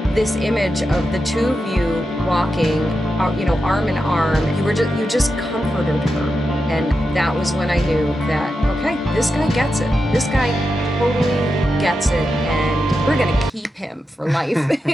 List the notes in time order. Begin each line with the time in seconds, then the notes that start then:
Already playing: F3 D4 F5
0.04 D2 D3 A3 D4 F4 A4, kick, ride
0.12 A3 D4
0.20 A3 D4
0.28 A3 D4
0.35 A3 D4
0.43 A3 D4
0.48 F3 A3 D4, ride
0.58 A3 D4
0.65 A3 D4
0.73 A3 D4
0.81 A3 D4
0.89 D3 A3 D4, kick, snare, ride
0.96 A3 D4
1.04 A3 D4
1.10 A3 D4
1.19 A3 D4
1.26 A3 D4
1.33 A3 D4, ride
1.41 A3 D4
1.49 A3 D4
1.58 A3 D4
1.66 A3 D4
1.73 A3 D4, kick, ride
1.80 A3 D4
1.88 A3 D4
1.95 A3 D4
2.03 A3 D4
2.11 A3 D4
2.17 A1 F3 A3 D4, ride
2.25 A3 D4
2.34 A3 D4
2.41 A3 D4
2.49 A3 D4
2.56 A3 D4
2.61 A1 D3, snare, ride
2.65 A3 D4
2.71 A3 D4
2.79 A3 D4
2.87 A3 D4
2.94 A3 D4
3.02 F3 A3 D4, ride
3.10 A3 D4
3.17 A3 D4
3.26 A3 D4
3.33 A3 D4
3.40 A3 D4
3.47 G1 G2 A#3 D4 G4 A#4, kick, ride
3.56 A#3 D4
3.64 A#3 D4
3.71 A#3 D4
3.80 A#3 D4
3.86 A#3 D4
3.90 F3, ride
3.95 A#3 D4
4.02 A#3 D4
4.09 A#3 D4
4.17 A#3 D4
4.25 A#3 D4
4.32 D3 A#3 D4, kick, snare, ride
4.40 A#3 D4
4.48 A#3 D4
4.56 A#3 D4
4.63 A#3 D4
4.70 A#3 D4
4.76 A#3, ride
4.81 D4
4.86 A#3 D4
4.93 A#3
4.97 D4
5.01 A#3
5.06 A#3 D4
5.14 A#3 D4
5.20 D4, kick, ride
5.25 A#3
5.29 A#3 D4
5.36 A#3 D4
5.43 D4
5.47 A#3 D4
5.55 A#3
5.59 D2 F3 A#3 D4, ride
5.67 A#3 D4
5.75 A#3 D4
5.83 A#3 D4
5.90 A#3 D4
5.98 A#3 D4
6.05 D2 D3 A#3 D4, snare, ride
6.13 A#3 D4
6.21 A#3 D4
6.28 A#3 D4
6.37 A#3 D4
6.44 A#3 D4
6.48 F3 D4, ride
6.54 A#3
6.60 A#3 D4
6.68 A#3 D4
6.75 A#3 D4
6.83 A#3 D4
6.91 D2 D3 A3 D4 F4 A4 F5, kick
6.99 A3 D4
7.06 A3 D4
7.14 A3 D4
7.21 A3 D4
7.30 A3 D4
7.35 F3 A3 D4
7.44 A3 D4
7.53 A3 D4
7.60 A3 D4
7.68 A3 D4
7.76 D3 A3 D4, kick, snare
7.82 A3 D4
7.90 A3 D4
7.97 A3 D4
8.06 A3 D4
8.13 A3 D4
8.20 A3 D4
8.28 A3 D4
8.36 A3 D4
8.45 A3 D4
8.52 A3 D4
8.59 A3 D4
8.63 A3 D4, kick
8.68 D4
8.74 A3 D4
8.83 A3 D4
8.90 A3 D4
8.98 A3 D4
9.05 A1 F3 A3 D4 A5
9.13 A3 D4
9.19 A3 D4
9.27 A3 D4
9.35 A3 D4
9.43 A3 D4
9.48 A1 D3 A3 D4, snare
9.59 A3 D4
9.66 A3 D4
9.73 A3 D4
9.81 A3 D4
9.89 F3 A3 D4, kick
9.93 G5
9.97 A3 D4
10.04 A3 D4
10.12 A3 D4, snare
10.19 A3 D4
10.27 A3 D4
10.34 G1 G2 D3 G3 A#3 D4 G4 A#4 F5, kick, crash
10.77 D3 G3 A#3 D4, ride
10.98 G3 A#3 D4
11.19 G2 D3 G3 A#3 D4 D#5, snare, ride
11.41 G3 A#3 D4
11.62 D3 G3 A#3, muted overdriven electric guitar stroke, kick, ride
11.66 D4
11.84 G3 A#3 D4, muted overdriven electric guitar stroke
12.06 D2 F3 D5, kick, ride
12.27 G3 A#3 D4
12.47 G1 D3 G3 A#3 C6, ride
12.52 D4
12.70 G3 A#3 D4, muted overdriven electric guitar stroke
12.91 G2 D3 F3 G3 A#3 D4, snare, ride
13.14 G3 A#3 D4
13.33 D3 G3 A#3 D4 A#5, kick, ride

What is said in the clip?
This image of the two of you walking uh, you know arm in arm you were just you just comforted her. And that was when i knew that okay this guy gets it. This guy totally gets it and we're going to keep him for life.